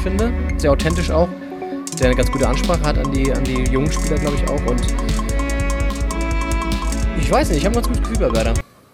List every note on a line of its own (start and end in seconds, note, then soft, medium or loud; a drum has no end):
0.00 1.21 D2 medium
0.00 1.17 F#3 medium
0.00 1.18 D4 medium
0.00 1.18 C#5 medium
0.00 1.17 F#5 medium
0.00 1.18 A5 medium
0.09 0.18 C#4 medium
0.19 0.26 F#3 medium
0.19 kick loud
0.19 closed hi-hat medium
0.19 high woodblock medium
0.29 0.36 C#4 medium
0.39 0.46 B3 medium
0.49 0.58 C#4 loud
0.49 kick loud
0.49 high woodblock medium
0.60 0.69 C#4 medium
0.60 closed hi-hat medium
0.70 0.77 F#3 medium
0.70 kick loud
0.80 0.87 C#4 medium
0.80 snare loud
0.90 0.97 B3 medium
0.90 kick medium
0.90 closed hi-hat medium
0.90 high woodblock medium
0.93 kick medium
0.93 closed hi-hat medium
0.95 kick medium
0.95 closed hi-hat medium
0.98 kick medium
0.98 closed hi-hat soft
1.00 1.09 C#4 loud
1.00 kick soft
1.00 closed hi-hat soft
1.03 kick soft
1.03 closed hi-hat soft
1.05 kick soft
1.05 closed hi-hat soft
1.08 1.20 C#4 medium
1.08 kick soft
1.08 closed hi-hat soft
1.21 1.28 F#3 medium
1.31 1.38 C#4 medium
1.41 1.48 C#4 medium
1.51 1.60 F#4 medium
1.62 1.71 F#4 loud
1.72 1.76 C#4 medium
1.87 closed hi-hat medium
1.92 1.99 E3 medium
1.92 closed hi-hat medium
1.97 closed hi-hat medium
2.02 5.27 F#1 medium
2.02 2.09 F#3 medium
2.02 8.52 A3 medium
2.02 2.80 B3 loud
2.02 5.26 C#4 medium
2.02 8.61 E4 medium
2.02 5.26 F#4 medium
2.02 8.52 C#5 medium
2.02 8.61 E5 medium
2.02 kick loud
2.02 closed hi-hat medium
2.02 high woodblock soft
2.06 high woodblock soft
2.09 2.20 C#4 medium
2.09 closed hi-hat soft
2.09 high woodblock soft
2.13 high woodblock medium
2.23 2.30 B3 medium
2.23 kick loud
2.23 closed hi-hat medium
2.33 2.42 C#4 loud
2.33 closed hi-hat soft
2.33 high woodblock medium
2.36 closed hi-hat soft
2.38 closed hi-hat soft
2.41 kick loud
2.41 closed hi-hat soft
2.43 2.53 C#4 medium
2.43 closed hi-hat loud
2.54 2.60 F#3 medium
2.54 closed hi-hat soft
2.54 high woodblock medium
2.64 2.71 C#4 medium
2.64 snare loud
2.74 2.81 B3 medium
2.74 kick loud
2.74 closed hi-hat medium
2.84 3.27 A3 medium
2.84 2.93 C#4 loud
2.84 closed hi-hat medium
2.84 high woodblock medium
2.94 3.04 C#4 medium
2.94 kick loud
3.05 3.11 F#3 medium
3.05 closed hi-hat soft
3.05 high woodblock medium
3.15 3.22 C#4 medium
3.15 kick loud
3.15 closed hi-hat soft
3.25 3.47 F#3 medium
3.25 3.32 B3 medium
3.25 closed hi-hat loud
3.25 high woodblock medium
3.35 3.44 C#4 loud
3.35 closed hi-hat soft
3.45 3.67 G#3 medium
3.45 3.55 C#4 medium
3.45 kick loud
3.45 snare loud
3.45 closed hi-hat medium
3.56 3.62 F#3 medium
3.56 closed hi-hat soft
3.56 high woodblock medium
3.66 3.88 A3 loud
3.66 3.73 C#4 medium
3.66 kick loud
3.66 closed hi-hat medium
3.76 3.83 B3 medium
3.76 high woodblock medium
3.86 4.90 F#3 loud
3.86 3.95 C#4 loud
3.86 kick loud
3.86 closed hi-hat soft
3.89 closed hi-hat soft
3.91 closed hi-hat soft
3.94 4.06 C#4 medium
3.94 closed hi-hat soft
3.96 closed hi-hat soft
3.96 high woodblock medium
3.99 closed hi-hat medium
4.02 closed hi-hat medium
4.04 4.13 F#3 medium
4.04 closed hi-hat medium
4.07 closed hi-hat loud
4.17 4.24 C#4 medium
4.17 kick loud
4.17 closed hi-hat soft
4.19 closed hi-hat soft
4.22 closed hi-hat soft
4.25 4.34 B3 medium
4.25 snare loud
4.25 closed hi-hat soft
4.27 closed hi-hat medium
4.27 high woodblock medium
4.30 closed hi-hat soft
4.30 high woodblock soft
4.32 closed hi-hat soft
4.32 high woodblock soft
4.35 4.46 C#4 loud
4.35 kick loud
4.35 closed hi-hat soft
4.35 high woodblock soft
4.47 4.57 C#4 medium
4.47 closed hi-hat medium
4.47 high woodblock medium
4.58 4.64 F#3 medium
4.58 kick loud
4.58 closed hi-hat soft
4.68 4.75 C#4 medium
4.68 closed hi-hat soft
4.68 high woodblock medium
4.78 4.85 B3 medium
4.78 closed hi-hat soft
4.83 kick loud
4.88 4.97 A3 medium
4.88 4.97 C#4 loud
4.88 closed hi-hat loud
4.95 5.04 B3 medium
4.95 5.08 C#4 medium
4.95 closed hi-hat soft
4.95 high woodblock medium
5.02 5.30 A3 loud
5.09 5.15 F#3 medium
5.09 kick loud
5.09 snare loud
5.09 closed hi-hat soft
5.11 closed hi-hat soft
5.14 closed hi-hat soft
5.16 5.26 C#4 medium
5.16 closed hi-hat medium
5.19 closed hi-hat soft
5.19 high woodblock medium
5.29 8.54 A1 medium
5.29 5.36 B3 medium
5.29 6.10 C#4 loud
5.29 8.52 C#4 medium
5.29 8.52 G#4 medium
5.29 kick loud
5.29 closed hi-hat loud
5.39 5.48 C#4 loud
5.39 closed hi-hat soft
5.39 high woodblock medium
5.49 5.59 C#4 medium
5.49 closed hi-hat medium
5.60 5.67 F#3 medium
5.60 kick loud
5.60 closed hi-hat soft
5.70 5.77 C#4 medium
5.70 closed hi-hat loud
5.70 high woodblock medium
5.80 5.87 B3 medium
5.80 kick loud
5.80 closed hi-hat soft
5.90 5.99 C#4 loud
5.90 snare loud
5.90 high woodblock medium
5.95 closed hi-hat medium
6.00 6.10 C#4 medium
6.00 kick loud
6.00 closed hi-hat soft
6.11 6.18 F#3 medium
6.11 6.94 E4 loud
6.11 closed hi-hat medium
6.11 high woodblock soft
6.21 6.28 C#4 medium
6.21 closed hi-hat soft
6.31 6.38 B3 medium
6.31 kick loud
6.31 closed hi-hat soft
6.41 6.50 C#4 loud
6.41 closed hi-hat soft
6.41 high woodblock medium
6.51 6.61 C#4 medium
6.51 kick loud
6.51 closed hi-hat loud
6.62 6.69 F#3 medium
6.62 closed hi-hat soft
6.62 high woodblock medium
6.72 6.79 C#4 medium
6.72 kick loud
6.72 snare loud
6.82 6.89 B3 medium
6.82 closed hi-hat soft
6.82 high woodblock medium
6.85 closed hi-hat soft
6.87 closed hi-hat soft
6.90 7.74 A3 loud
6.90 7.01 C#4 loud
6.90 closed hi-hat soft
6.92 closed hi-hat medium
6.95 closed hi-hat soft
6.97 closed hi-hat soft
7.00 7.12 C#4 medium
7.00 kick loud
7.00 closed hi-hat soft
7.02 closed hi-hat soft
7.13 7.20 F#3 medium
7.23 7.30 C#4 medium
7.23 kick loud
7.23 closed hi-hat soft
7.33 7.40 B3 medium
7.33 closed hi-hat medium
7.33 high woodblock medium
7.43 7.52 C#4 loud
7.43 kick loud
7.43 closed hi-hat soft
7.46 closed hi-hat soft
7.48 closed hi-hat soft
7.51 closed hi-hat soft
7.53 7.63 C#4 medium
7.53 closed hi-hat medium
7.56 closed hi-hat soft
7.59 closed hi-hat soft
7.61 7.71 F#3 medium
7.61 closed hi-hat soft
7.64 closed hi-hat soft
7.74 7.81 C#4 medium
7.74 kick loud
7.74 closed hi-hat medium
7.84 7.91 B3 medium
7.84 closed hi-hat soft
7.84 high woodblock soft
7.94 8.01 C#4 medium
7.94 kick loud
7.94 closed hi-hat soft
8.04 8.11 F#4 medium
8.04 closed hi-hat soft
8.04 high woodblock medium
8.15 8.22 F#4 loud
8.15 kick loud
8.15 closed hi-hat medium
8.30 high woodblock soft
8.35 8.42 G#3 medium
8.35 snare loud
8.35 closed hi-hat soft
8.40 closed hi-hat medium
8.45 8.55 F#4 medium
8.45 kick loud
8.45 closed hi-hat soft
8.55 8.61 E2 medium
8.55 8.61 D3 medium
8.55 8.60 E3 medium
8.55 8.61 G#3 medium
8.55 8.61 C#4 loud
8.55 8.61 F#4 medium
8.55 8.61 B4 medium
8.55 kick loud
8.55 closed hi-hat medium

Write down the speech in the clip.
finde. Sehr authentisch auch. Der eine ganz gute Ansprache hat an die, an die jungen Spieler, glaube ich auch. Und ich weiß nicht, ich habe ein ganz gutes Gefühl bei Werder